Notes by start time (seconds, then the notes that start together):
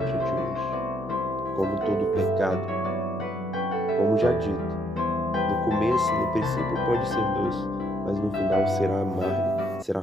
Already playing: E4
0.00 C2 G4 E5
0.20 E4 C5
0.37 G3 F#4 D5
0.55 E4 C5
0.72 B3 F#4 D5
1.09 G3 E4 C5
1.45 E4
1.63 G4 E5
1.81 B3 A4 F#5
2.13 G2 G4
2.18 E5
2.50 F#3 F#4 D5
2.68 E4 C#5
2.84 B3 F#4 D5
3.19 F#3 B4 F#5
3.53 C#4 B4 G5
3.71 A4 F#5
3.88 B3 G4 E5
4.21 E2 G4 D5
4.59 G3
4.96 B3 E4 C5
5.33 G3 B4 G5
5.70 E4 C5 A5
5.90 E5 C6
6.07 B3 D5 B5
6.41 C2 C5 A5
6.57 D5 B5
6.75 G3 B4 G5
6.94 C5 A5
7.11 D4 C5 G5
7.44 G3
7.80 E4
8.16 D4
8.34 G4 E5
8.51 G2 B4 F#5
8.86 G3
9.21 B3 G4 E5
9.58 G3 F#4 D5